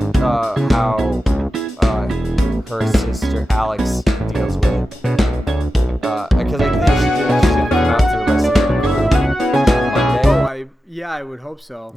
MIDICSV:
0, 0, Header, 1, 8, 480
1, 0, Start_track
1, 0, Tempo, 560748
1, 122, Time_signature, 4, 2, 24, 8
1, 8969, End_track
2, 0, Start_track
2, 0, Title_t, "Analog synth lead"
2, 0, Program_c, 0, 81
2, 5657, Note_on_c, 0, 76, 87
2, 5818, Note_off_c, 0, 76, 0
2, 5838, Note_on_c, 0, 77, 64
2, 5896, Note_on_c, 0, 78, 112
2, 5909, Note_off_c, 0, 77, 0
2, 6262, Note_on_c, 0, 80, 105
2, 6275, Note_off_c, 0, 78, 0
2, 6620, Note_on_c, 0, 78, 91
2, 6632, Note_off_c, 0, 80, 0
2, 6851, Note_off_c, 0, 78, 0
2, 6860, Note_on_c, 0, 78, 97
2, 7187, Note_off_c, 0, 78, 0
2, 7222, Note_on_c, 0, 74, 93
2, 7584, Note_on_c, 0, 76, 102
2, 7596, Note_off_c, 0, 74, 0
2, 7826, Note_on_c, 0, 78, 112
2, 7839, Note_off_c, 0, 76, 0
2, 8174, Note_off_c, 0, 78, 0
2, 8181, Note_on_c, 0, 80, 116
2, 8737, Note_off_c, 0, 80, 0
2, 8778, Note_on_c, 0, 76, 92
2, 8969, Note_off_c, 0, 76, 0
2, 8969, End_track
3, 0, Start_track
3, 0, Title_t, "Analog polysynth"
3, 0, Program_c, 1, 90
3, 5878, Note_on_c, 1, 68, 75
3, 5885, Note_on_c, 1, 73, 88
3, 5941, Note_off_c, 1, 68, 0
3, 5944, Note_off_c, 1, 73, 0
3, 5994, Note_on_c, 1, 59, 82
3, 5996, Note_on_c, 1, 62, 77
3, 5997, Note_on_c, 1, 66, 78
3, 6000, Note_on_c, 1, 68, 78
3, 6002, Note_on_c, 1, 73, 95
3, 6484, Note_off_c, 1, 59, 0
3, 6485, Note_off_c, 1, 62, 0
3, 6485, Note_off_c, 1, 66, 0
3, 6487, Note_off_c, 1, 68, 0
3, 6487, Note_off_c, 1, 73, 0
3, 7317, Note_on_c, 1, 59, 71
3, 7318, Note_on_c, 1, 62, 70
3, 7320, Note_on_c, 1, 66, 68
3, 7323, Note_on_c, 1, 68, 68
3, 7323, Note_on_c, 1, 73, 85
3, 7684, Note_off_c, 1, 59, 0
3, 7684, Note_off_c, 1, 62, 0
3, 7685, Note_off_c, 1, 66, 0
3, 7687, Note_off_c, 1, 68, 0
3, 7687, Note_off_c, 1, 73, 0
3, 8038, Note_on_c, 1, 59, 94
3, 8039, Note_on_c, 1, 61, 78
3, 8040, Note_on_c, 1, 64, 83
3, 8043, Note_on_c, 1, 68, 81
3, 8044, Note_on_c, 1, 73, 103
3, 8158, Note_off_c, 1, 59, 0
3, 8159, Note_off_c, 1, 61, 0
3, 8160, Note_off_c, 1, 64, 0
3, 8163, Note_off_c, 1, 68, 0
3, 8164, Note_off_c, 1, 73, 0
3, 8281, Note_on_c, 1, 59, 73
3, 8284, Note_on_c, 1, 61, 69
3, 8284, Note_on_c, 1, 64, 75
3, 8285, Note_on_c, 1, 68, 66
3, 8288, Note_on_c, 1, 73, 80
3, 8646, Note_off_c, 1, 59, 0
3, 8647, Note_off_c, 1, 61, 0
3, 8647, Note_off_c, 1, 64, 0
3, 8648, Note_off_c, 1, 68, 0
3, 8649, Note_off_c, 1, 73, 0
3, 8969, End_track
4, 0, Start_track
4, 0, Title_t, "Clean electric guitar"
4, 0, Program_c, 2, 27
4, 122, Note_on_c, 2, 59, 82
4, 128, Note_on_c, 2, 64, 98
4, 132, Note_on_c, 2, 68, 97
4, 232, Note_off_c, 2, 68, 0
4, 240, Note_off_c, 2, 64, 0
4, 275, Note_off_c, 2, 59, 0
4, 480, Note_on_c, 2, 68, 66
4, 486, Note_on_c, 2, 64, 63
4, 490, Note_on_c, 2, 59, 51
4, 601, Note_off_c, 2, 68, 0
4, 604, Note_off_c, 2, 64, 0
4, 606, Note_off_c, 2, 59, 0
4, 838, Note_on_c, 2, 59, 77
4, 845, Note_on_c, 2, 64, 85
4, 848, Note_on_c, 2, 68, 82
4, 948, Note_off_c, 2, 68, 0
4, 954, Note_off_c, 2, 64, 0
4, 994, Note_off_c, 2, 59, 0
4, 1318, Note_on_c, 2, 59, 68
4, 1324, Note_on_c, 2, 64, 86
4, 1328, Note_on_c, 2, 68, 82
4, 1430, Note_off_c, 2, 68, 0
4, 1438, Note_off_c, 2, 64, 0
4, 1474, Note_off_c, 2, 59, 0
4, 1796, Note_on_c, 2, 59, 88
4, 1803, Note_on_c, 2, 64, 82
4, 1806, Note_on_c, 2, 68, 83
4, 1908, Note_off_c, 2, 68, 0
4, 1914, Note_off_c, 2, 64, 0
4, 1918, Note_off_c, 2, 59, 0
4, 1918, Note_on_c, 2, 68, 54
4, 1924, Note_on_c, 2, 64, 50
4, 1928, Note_on_c, 2, 59, 42
4, 2026, Note_off_c, 2, 59, 0
4, 2037, Note_off_c, 2, 68, 0
4, 2037, Note_on_c, 2, 59, 85
4, 2038, Note_off_c, 2, 64, 0
4, 2041, Note_on_c, 2, 61, 95
4, 2048, Note_on_c, 2, 68, 102
4, 2149, Note_off_c, 2, 68, 0
4, 2156, Note_off_c, 2, 61, 0
4, 2193, Note_off_c, 2, 59, 0
4, 2401, Note_on_c, 2, 68, 65
4, 2407, Note_on_c, 2, 61, 55
4, 2411, Note_on_c, 2, 59, 47
4, 2521, Note_off_c, 2, 68, 0
4, 2524, Note_off_c, 2, 61, 0
4, 2526, Note_off_c, 2, 59, 0
4, 2758, Note_on_c, 2, 59, 75
4, 2767, Note_on_c, 2, 61, 88
4, 2770, Note_on_c, 2, 68, 90
4, 2873, Note_off_c, 2, 68, 0
4, 2882, Note_off_c, 2, 61, 0
4, 2913, Note_off_c, 2, 59, 0
4, 3244, Note_on_c, 2, 59, 82
4, 3249, Note_on_c, 2, 61, 74
4, 3253, Note_on_c, 2, 68, 91
4, 3354, Note_off_c, 2, 68, 0
4, 3360, Note_off_c, 2, 61, 0
4, 3396, Note_off_c, 2, 59, 0
4, 3724, Note_on_c, 2, 62, 76
4, 3730, Note_on_c, 2, 68, 80
4, 3734, Note_on_c, 2, 73, 83
4, 3834, Note_off_c, 2, 73, 0
4, 3842, Note_off_c, 2, 68, 0
4, 3876, Note_off_c, 2, 62, 0
4, 3961, Note_on_c, 2, 62, 79
4, 3968, Note_on_c, 2, 68, 82
4, 3973, Note_on_c, 2, 73, 96
4, 4074, Note_off_c, 2, 73, 0
4, 4082, Note_off_c, 2, 68, 0
4, 4115, Note_off_c, 2, 62, 0
4, 4327, Note_on_c, 2, 73, 60
4, 4332, Note_on_c, 2, 68, 53
4, 4338, Note_on_c, 2, 62, 44
4, 4445, Note_off_c, 2, 73, 0
4, 4447, Note_off_c, 2, 68, 0
4, 4450, Note_off_c, 2, 62, 0
4, 4685, Note_on_c, 2, 62, 74
4, 4691, Note_on_c, 2, 68, 82
4, 4695, Note_on_c, 2, 73, 84
4, 4798, Note_off_c, 2, 73, 0
4, 4805, Note_off_c, 2, 68, 0
4, 4837, Note_off_c, 2, 62, 0
4, 5161, Note_on_c, 2, 62, 74
4, 5166, Note_on_c, 2, 68, 88
4, 5172, Note_on_c, 2, 73, 91
4, 5275, Note_off_c, 2, 73, 0
4, 5281, Note_off_c, 2, 68, 0
4, 5315, Note_off_c, 2, 62, 0
4, 5644, Note_on_c, 2, 62, 71
4, 5650, Note_on_c, 2, 68, 74
4, 5655, Note_on_c, 2, 73, 83
4, 5760, Note_off_c, 2, 73, 0
4, 5765, Note_off_c, 2, 68, 0
4, 5796, Note_off_c, 2, 62, 0
4, 5886, Note_on_c, 2, 62, 101
4, 5892, Note_on_c, 2, 68, 114
4, 5895, Note_on_c, 2, 73, 100
4, 5995, Note_off_c, 2, 73, 0
4, 6003, Note_off_c, 2, 68, 0
4, 6037, Note_off_c, 2, 62, 0
4, 6246, Note_on_c, 2, 73, 72
4, 6253, Note_on_c, 2, 68, 61
4, 6257, Note_on_c, 2, 62, 51
4, 6364, Note_off_c, 2, 73, 0
4, 6367, Note_off_c, 2, 68, 0
4, 6369, Note_off_c, 2, 62, 0
4, 6605, Note_on_c, 2, 62, 85
4, 6610, Note_on_c, 2, 68, 81
4, 6615, Note_on_c, 2, 73, 89
4, 6712, Note_off_c, 2, 73, 0
4, 6720, Note_off_c, 2, 68, 0
4, 6757, Note_off_c, 2, 62, 0
4, 7079, Note_on_c, 2, 62, 82
4, 7085, Note_on_c, 2, 68, 89
4, 7090, Note_on_c, 2, 73, 83
4, 7191, Note_off_c, 2, 73, 0
4, 7197, Note_off_c, 2, 68, 0
4, 7234, Note_off_c, 2, 62, 0
4, 7559, Note_on_c, 2, 62, 72
4, 7564, Note_on_c, 2, 68, 95
4, 7570, Note_on_c, 2, 73, 89
4, 7672, Note_off_c, 2, 73, 0
4, 7681, Note_off_c, 2, 68, 0
4, 7714, Note_off_c, 2, 62, 0
4, 7801, Note_on_c, 2, 59, 90
4, 7806, Note_on_c, 2, 64, 95
4, 7812, Note_on_c, 2, 68, 114
4, 7912, Note_off_c, 2, 68, 0
4, 7919, Note_off_c, 2, 64, 0
4, 7955, Note_off_c, 2, 59, 0
4, 8161, Note_on_c, 2, 68, 71
4, 8167, Note_on_c, 2, 64, 55
4, 8171, Note_on_c, 2, 59, 59
4, 8282, Note_off_c, 2, 68, 0
4, 8284, Note_off_c, 2, 64, 0
4, 8287, Note_off_c, 2, 59, 0
4, 8522, Note_on_c, 2, 59, 88
4, 8528, Note_on_c, 2, 64, 91
4, 8532, Note_on_c, 2, 68, 89
4, 8633, Note_off_c, 2, 68, 0
4, 8641, Note_off_c, 2, 64, 0
4, 8676, Note_off_c, 2, 59, 0
4, 8969, End_track
5, 0, Start_track
5, 0, Title_t, "Horn section"
5, 0, Program_c, 3, 61
5, 5882, Note_on_c, 3, 68, 102
5, 5883, Note_on_c, 3, 50, 91
5, 5884, Note_on_c, 3, 61, 101
5, 5984, Note_off_c, 3, 68, 0
5, 5985, Note_off_c, 3, 50, 0
5, 5985, Note_off_c, 3, 61, 0
5, 6597, Note_on_c, 3, 50, 109
5, 6597, Note_on_c, 3, 61, 112
5, 6597, Note_on_c, 3, 68, 116
5, 6905, Note_off_c, 3, 50, 0
5, 6905, Note_off_c, 3, 61, 0
5, 6905, Note_off_c, 3, 68, 0
5, 7800, Note_on_c, 3, 68, 97
5, 7801, Note_on_c, 3, 52, 93
5, 7801, Note_on_c, 3, 61, 97
5, 7903, Note_off_c, 3, 52, 0
5, 7903, Note_off_c, 3, 68, 0
5, 7904, Note_off_c, 3, 61, 0
5, 8520, Note_on_c, 3, 61, 110
5, 8520, Note_on_c, 3, 68, 116
5, 8521, Note_on_c, 3, 52, 115
5, 8674, Note_off_c, 3, 61, 0
5, 8674, Note_off_c, 3, 68, 0
5, 8675, Note_off_c, 3, 52, 0
5, 8969, End_track
6, 0, Start_track
6, 0, Title_t, "Analog synth bass"
6, 0, Program_c, 4, 38
6, 5, Note_on_c, 4, 32, 92
6, 96, Note_off_c, 4, 32, 0
6, 124, Note_on_c, 4, 37, 97
6, 307, Note_off_c, 4, 37, 0
6, 483, Note_on_c, 4, 49, 82
6, 575, Note_off_c, 4, 49, 0
6, 602, Note_on_c, 4, 47, 90
6, 786, Note_off_c, 4, 47, 0
6, 844, Note_on_c, 4, 35, 68
6, 1027, Note_off_c, 4, 35, 0
6, 1080, Note_on_c, 4, 37, 101
6, 1264, Note_off_c, 4, 37, 0
6, 1560, Note_on_c, 4, 35, 92
6, 1801, Note_on_c, 4, 28, 94
6, 1814, Note_off_c, 4, 35, 0
6, 2041, Note_on_c, 4, 33, 105
6, 2053, Note_off_c, 4, 28, 0
6, 2225, Note_off_c, 4, 33, 0
6, 2400, Note_on_c, 4, 45, 91
6, 2493, Note_off_c, 4, 45, 0
6, 2517, Note_on_c, 4, 35, 85
6, 2703, Note_off_c, 4, 35, 0
6, 2758, Note_on_c, 4, 37, 78
6, 2944, Note_off_c, 4, 37, 0
6, 3240, Note_on_c, 4, 35, 84
6, 3425, Note_off_c, 4, 35, 0
6, 3596, Note_on_c, 4, 33, 92
6, 3691, Note_off_c, 4, 33, 0
6, 3719, Note_on_c, 4, 35, 97
6, 3812, Note_off_c, 4, 35, 0
6, 3838, Note_on_c, 4, 30, 83
6, 3932, Note_off_c, 4, 30, 0
6, 3962, Note_on_c, 4, 35, 100
6, 4146, Note_off_c, 4, 35, 0
6, 4316, Note_on_c, 4, 47, 105
6, 4411, Note_off_c, 4, 47, 0
6, 4439, Note_on_c, 4, 35, 90
6, 4624, Note_off_c, 4, 35, 0
6, 4680, Note_on_c, 4, 38, 86
6, 4865, Note_off_c, 4, 38, 0
6, 4920, Note_on_c, 4, 35, 94
6, 5105, Note_off_c, 4, 35, 0
6, 5402, Note_on_c, 4, 35, 96
6, 5586, Note_off_c, 4, 35, 0
6, 5642, Note_on_c, 4, 30, 85
6, 5826, Note_off_c, 4, 30, 0
6, 5882, Note_on_c, 4, 35, 113
6, 6066, Note_off_c, 4, 35, 0
6, 6240, Note_on_c, 4, 47, 103
6, 6333, Note_off_c, 4, 47, 0
6, 6359, Note_on_c, 4, 38, 98
6, 6544, Note_off_c, 4, 38, 0
6, 6601, Note_on_c, 4, 40, 85
6, 6785, Note_off_c, 4, 40, 0
6, 7081, Note_on_c, 4, 38, 98
6, 7266, Note_off_c, 4, 38, 0
6, 7442, Note_on_c, 4, 35, 104
6, 7534, Note_off_c, 4, 35, 0
6, 7564, Note_on_c, 4, 30, 91
6, 7655, Note_off_c, 4, 30, 0
6, 7680, Note_on_c, 4, 32, 90
6, 7773, Note_off_c, 4, 32, 0
6, 7802, Note_on_c, 4, 37, 108
6, 7986, Note_off_c, 4, 37, 0
6, 8162, Note_on_c, 4, 49, 100
6, 8254, Note_off_c, 4, 49, 0
6, 8278, Note_on_c, 4, 47, 98
6, 8464, Note_off_c, 4, 47, 0
6, 8521, Note_on_c, 4, 35, 76
6, 8706, Note_off_c, 4, 35, 0
6, 8762, Note_on_c, 4, 37, 104
6, 8946, Note_off_c, 4, 37, 0
6, 8969, End_track
7, 0, Start_track
7, 0, Title_t, "Muted clean electric guitar strokes"
7, 5, Note_on_c, 9, 29, 45
7, 91, Note_off_c, 9, 29, 0
7, 242, Note_on_c, 9, 29, 54
7, 328, Note_off_c, 9, 29, 0
7, 361, Note_on_c, 9, 29, 47
7, 446, Note_off_c, 9, 29, 0
7, 722, Note_on_c, 9, 29, 52
7, 808, Note_off_c, 9, 29, 0
7, 958, Note_on_c, 9, 29, 45
7, 1044, Note_off_c, 9, 29, 0
7, 1197, Note_on_c, 9, 29, 52
7, 1283, Note_off_c, 9, 29, 0
7, 1440, Note_on_c, 9, 29, 46
7, 1526, Note_off_c, 9, 29, 0
7, 1676, Note_on_c, 9, 29, 45
7, 1762, Note_off_c, 9, 29, 0
7, 2159, Note_on_c, 9, 29, 39
7, 2244, Note_off_c, 9, 29, 0
7, 2281, Note_on_c, 9, 29, 46
7, 2366, Note_off_c, 9, 29, 0
7, 2640, Note_on_c, 9, 29, 41
7, 2726, Note_off_c, 9, 29, 0
7, 2883, Note_on_c, 9, 29, 54
7, 2969, Note_off_c, 9, 29, 0
7, 3122, Note_on_c, 9, 29, 36
7, 3208, Note_off_c, 9, 29, 0
7, 3364, Note_on_c, 9, 29, 42
7, 3449, Note_off_c, 9, 29, 0
7, 3606, Note_on_c, 9, 29, 44
7, 3692, Note_off_c, 9, 29, 0
7, 3844, Note_on_c, 9, 29, 36
7, 3930, Note_off_c, 9, 29, 0
7, 4084, Note_on_c, 9, 29, 42
7, 4170, Note_off_c, 9, 29, 0
7, 4205, Note_on_c, 9, 29, 37
7, 4291, Note_off_c, 9, 29, 0
7, 4564, Note_on_c, 9, 29, 50
7, 4649, Note_off_c, 9, 29, 0
7, 4808, Note_on_c, 9, 29, 46
7, 4894, Note_off_c, 9, 29, 0
7, 5044, Note_on_c, 9, 29, 39
7, 5129, Note_off_c, 9, 29, 0
7, 5285, Note_on_c, 9, 29, 47
7, 5370, Note_off_c, 9, 29, 0
7, 5404, Note_on_c, 9, 29, 30
7, 5490, Note_off_c, 9, 29, 0
7, 5527, Note_on_c, 9, 29, 47
7, 5613, Note_off_c, 9, 29, 0
7, 5770, Note_on_c, 9, 29, 35
7, 5856, Note_off_c, 9, 29, 0
7, 6005, Note_on_c, 9, 29, 50
7, 6091, Note_off_c, 9, 29, 0
7, 6124, Note_on_c, 9, 29, 46
7, 6210, Note_off_c, 9, 29, 0
7, 6487, Note_on_c, 9, 29, 57
7, 6572, Note_off_c, 9, 29, 0
7, 6722, Note_on_c, 9, 29, 54
7, 6808, Note_off_c, 9, 29, 0
7, 6963, Note_on_c, 9, 29, 59
7, 7048, Note_off_c, 9, 29, 0
7, 7201, Note_on_c, 9, 29, 53
7, 7287, Note_off_c, 9, 29, 0
7, 7442, Note_on_c, 9, 29, 47
7, 7528, Note_off_c, 9, 29, 0
7, 7682, Note_on_c, 9, 29, 44
7, 7768, Note_off_c, 9, 29, 0
7, 7922, Note_on_c, 9, 29, 54
7, 8008, Note_off_c, 9, 29, 0
7, 8044, Note_on_c, 9, 29, 48
7, 8130, Note_off_c, 9, 29, 0
7, 8404, Note_on_c, 9, 29, 50
7, 8490, Note_off_c, 9, 29, 0
7, 8644, Note_on_c, 9, 29, 51
7, 8729, Note_off_c, 9, 29, 0
7, 8883, Note_on_c, 9, 29, 46
7, 8968, Note_off_c, 9, 29, 0
7, 8969, End_track
8, 0, Start_track
8, 0, Title_t, "Drums"
8, 5, Note_on_c, 9, 42, 49
8, 91, Note_off_c, 9, 42, 0
8, 123, Note_on_c, 9, 42, 89
8, 124, Note_on_c, 9, 36, 107
8, 209, Note_off_c, 9, 42, 0
8, 210, Note_off_c, 9, 36, 0
8, 368, Note_on_c, 9, 42, 74
8, 454, Note_off_c, 9, 42, 0
8, 488, Note_on_c, 9, 42, 46
8, 573, Note_off_c, 9, 42, 0
8, 601, Note_on_c, 9, 36, 115
8, 607, Note_on_c, 9, 38, 109
8, 613, Note_on_c, 9, 39, 85
8, 687, Note_off_c, 9, 36, 0
8, 693, Note_off_c, 9, 38, 0
8, 699, Note_off_c, 9, 39, 0
8, 844, Note_on_c, 9, 42, 69
8, 930, Note_off_c, 9, 42, 0
8, 961, Note_on_c, 9, 42, 44
8, 1047, Note_off_c, 9, 42, 0
8, 1081, Note_on_c, 9, 36, 93
8, 1083, Note_on_c, 9, 42, 80
8, 1167, Note_off_c, 9, 36, 0
8, 1169, Note_off_c, 9, 42, 0
8, 1325, Note_on_c, 9, 42, 81
8, 1411, Note_off_c, 9, 42, 0
8, 1442, Note_on_c, 9, 42, 53
8, 1528, Note_off_c, 9, 42, 0
8, 1560, Note_on_c, 9, 36, 106
8, 1563, Note_on_c, 9, 38, 101
8, 1568, Note_on_c, 9, 39, 87
8, 1646, Note_off_c, 9, 36, 0
8, 1648, Note_off_c, 9, 38, 0
8, 1654, Note_off_c, 9, 39, 0
8, 1804, Note_on_c, 9, 42, 61
8, 1889, Note_off_c, 9, 42, 0
8, 1925, Note_on_c, 9, 42, 50
8, 2010, Note_off_c, 9, 42, 0
8, 2040, Note_on_c, 9, 36, 107
8, 2040, Note_on_c, 9, 42, 90
8, 2126, Note_off_c, 9, 36, 0
8, 2126, Note_off_c, 9, 42, 0
8, 2158, Note_on_c, 9, 42, 34
8, 2244, Note_off_c, 9, 42, 0
8, 2283, Note_on_c, 9, 42, 83
8, 2369, Note_off_c, 9, 42, 0
8, 2404, Note_on_c, 9, 42, 43
8, 2490, Note_off_c, 9, 42, 0
8, 2518, Note_on_c, 9, 36, 102
8, 2521, Note_on_c, 9, 38, 114
8, 2527, Note_on_c, 9, 39, 89
8, 2603, Note_off_c, 9, 36, 0
8, 2607, Note_off_c, 9, 38, 0
8, 2612, Note_off_c, 9, 39, 0
8, 2758, Note_on_c, 9, 42, 68
8, 2843, Note_off_c, 9, 42, 0
8, 2875, Note_on_c, 9, 42, 50
8, 2961, Note_off_c, 9, 42, 0
8, 2998, Note_on_c, 9, 36, 99
8, 2998, Note_on_c, 9, 42, 94
8, 3084, Note_off_c, 9, 36, 0
8, 3084, Note_off_c, 9, 42, 0
8, 3241, Note_on_c, 9, 42, 79
8, 3326, Note_off_c, 9, 42, 0
8, 3360, Note_on_c, 9, 42, 53
8, 3446, Note_off_c, 9, 42, 0
8, 3481, Note_on_c, 9, 36, 106
8, 3483, Note_on_c, 9, 38, 102
8, 3489, Note_on_c, 9, 39, 86
8, 3566, Note_off_c, 9, 36, 0
8, 3569, Note_off_c, 9, 38, 0
8, 3574, Note_off_c, 9, 39, 0
8, 3725, Note_on_c, 9, 42, 65
8, 3811, Note_off_c, 9, 42, 0
8, 3847, Note_on_c, 9, 42, 51
8, 3933, Note_off_c, 9, 42, 0
8, 3960, Note_on_c, 9, 42, 90
8, 3962, Note_on_c, 9, 36, 110
8, 4046, Note_off_c, 9, 42, 0
8, 4047, Note_off_c, 9, 36, 0
8, 4205, Note_on_c, 9, 42, 76
8, 4291, Note_off_c, 9, 42, 0
8, 4324, Note_on_c, 9, 42, 48
8, 4410, Note_off_c, 9, 42, 0
8, 4440, Note_on_c, 9, 36, 104
8, 4444, Note_on_c, 9, 38, 101
8, 4450, Note_on_c, 9, 39, 91
8, 4525, Note_off_c, 9, 36, 0
8, 4530, Note_off_c, 9, 38, 0
8, 4535, Note_off_c, 9, 39, 0
8, 4566, Note_on_c, 9, 42, 33
8, 4651, Note_off_c, 9, 42, 0
8, 4683, Note_on_c, 9, 42, 63
8, 4768, Note_off_c, 9, 42, 0
8, 4798, Note_on_c, 9, 42, 46
8, 4884, Note_off_c, 9, 42, 0
8, 4922, Note_on_c, 9, 36, 99
8, 4924, Note_on_c, 9, 42, 84
8, 5007, Note_off_c, 9, 36, 0
8, 5010, Note_off_c, 9, 42, 0
8, 5167, Note_on_c, 9, 42, 80
8, 5252, Note_off_c, 9, 42, 0
8, 5283, Note_on_c, 9, 42, 48
8, 5369, Note_off_c, 9, 42, 0
8, 5402, Note_on_c, 9, 36, 105
8, 5403, Note_on_c, 9, 48, 50
8, 5488, Note_off_c, 9, 36, 0
8, 5489, Note_off_c, 9, 48, 0
8, 5644, Note_on_c, 9, 45, 79
8, 5730, Note_off_c, 9, 45, 0
8, 5765, Note_on_c, 9, 43, 78
8, 5850, Note_off_c, 9, 43, 0
8, 5882, Note_on_c, 9, 49, 107
8, 5883, Note_on_c, 9, 36, 122
8, 5968, Note_off_c, 9, 49, 0
8, 5969, Note_off_c, 9, 36, 0
8, 6001, Note_on_c, 9, 42, 37
8, 6087, Note_off_c, 9, 42, 0
8, 6124, Note_on_c, 9, 42, 80
8, 6210, Note_off_c, 9, 42, 0
8, 6243, Note_on_c, 9, 42, 53
8, 6329, Note_off_c, 9, 42, 0
8, 6359, Note_on_c, 9, 42, 107
8, 6360, Note_on_c, 9, 36, 123
8, 6365, Note_on_c, 9, 38, 127
8, 6370, Note_on_c, 9, 39, 103
8, 6445, Note_off_c, 9, 42, 0
8, 6446, Note_off_c, 9, 36, 0
8, 6450, Note_off_c, 9, 38, 0
8, 6456, Note_off_c, 9, 39, 0
8, 6601, Note_on_c, 9, 42, 72
8, 6686, Note_off_c, 9, 42, 0
8, 6717, Note_on_c, 9, 42, 57
8, 6802, Note_off_c, 9, 42, 0
8, 6842, Note_on_c, 9, 36, 113
8, 6843, Note_on_c, 9, 42, 93
8, 6927, Note_off_c, 9, 36, 0
8, 6929, Note_off_c, 9, 42, 0
8, 7084, Note_on_c, 9, 42, 90
8, 7170, Note_off_c, 9, 42, 0
8, 7203, Note_on_c, 9, 42, 60
8, 7289, Note_off_c, 9, 42, 0
8, 7322, Note_on_c, 9, 42, 94
8, 7323, Note_on_c, 9, 36, 110
8, 7328, Note_on_c, 9, 38, 106
8, 7333, Note_on_c, 9, 39, 79
8, 7408, Note_off_c, 9, 42, 0
8, 7409, Note_off_c, 9, 36, 0
8, 7413, Note_off_c, 9, 38, 0
8, 7419, Note_off_c, 9, 39, 0
8, 7567, Note_on_c, 9, 46, 78
8, 7652, Note_off_c, 9, 46, 0
8, 7687, Note_on_c, 9, 42, 53
8, 7772, Note_off_c, 9, 42, 0
8, 7802, Note_on_c, 9, 42, 109
8, 7803, Note_on_c, 9, 36, 117
8, 7888, Note_off_c, 9, 36, 0
8, 7888, Note_off_c, 9, 42, 0
8, 8045, Note_on_c, 9, 42, 90
8, 8130, Note_off_c, 9, 42, 0
8, 8164, Note_on_c, 9, 42, 50
8, 8250, Note_off_c, 9, 42, 0
8, 8277, Note_on_c, 9, 42, 97
8, 8279, Note_on_c, 9, 36, 113
8, 8283, Note_on_c, 9, 38, 117
8, 8288, Note_on_c, 9, 39, 97
8, 8363, Note_off_c, 9, 42, 0
8, 8365, Note_off_c, 9, 36, 0
8, 8368, Note_off_c, 9, 38, 0
8, 8374, Note_off_c, 9, 39, 0
8, 8405, Note_on_c, 9, 42, 35
8, 8490, Note_off_c, 9, 42, 0
8, 8521, Note_on_c, 9, 42, 72
8, 8606, Note_off_c, 9, 42, 0
8, 8639, Note_on_c, 9, 42, 52
8, 8725, Note_off_c, 9, 42, 0
8, 8761, Note_on_c, 9, 36, 108
8, 8764, Note_on_c, 9, 42, 97
8, 8847, Note_off_c, 9, 36, 0
8, 8850, Note_off_c, 9, 42, 0
8, 8969, End_track
0, 0, End_of_file